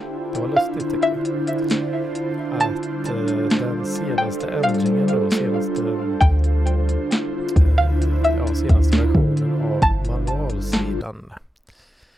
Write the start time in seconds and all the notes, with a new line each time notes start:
Already playing: D3 D4 E4 F4 C5
0.35 closed hi-hat
0.56 F5
0.80 closed hi-hat
1.03 E5, closed hi-hat
1.25 closed hi-hat
1.48 closed hi-hat
1.70 snare, closed hi-hat
2.15 closed hi-hat
2.60 G3 A4 A5, closed hi-hat
2.83 closed hi-hat
3.06 closed hi-hat
3.28 closed hi-hat
3.50 snare, closed hi-hat
3.96 closed hi-hat
4.18 G5
4.41 closed hi-hat
4.63 F5, closed hi-hat
4.69 closed hi-hat
4.75 closed hi-hat
4.80 closed hi-hat
4.86 closed hi-hat
5.08 closed hi-hat
5.31 snare, closed hi-hat
5.76 closed hi-hat
6.20 D2 D3 E4 G5, kick, closed hi-hat
6.44 closed hi-hat
6.67 closed hi-hat
6.89 closed hi-hat
7.11 snare, closed hi-hat
7.56 D2, kick, closed hi-hat
7.78 F5
8.02 closed hi-hat
8.24 E5, closed hi-hat
8.47 closed hi-hat
8.69 D2, kick, closed hi-hat
8.92 snare, closed hi-hat
9.15 D3, kick
9.37 closed hi-hat
9.82 G1 G3 D4 F4 A4 C5 A5, kick, closed hi-hat
10.05 closed hi-hat
10.27 closed hi-hat
10.50 closed hi-hat
10.72 snare, closed hi-hat